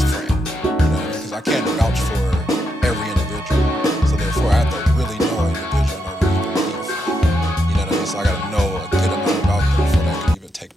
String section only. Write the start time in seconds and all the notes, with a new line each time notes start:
1.81 D#5 A5 C#6
4.52 E5 F#5 C#6
7.23 G#5
9.94 B5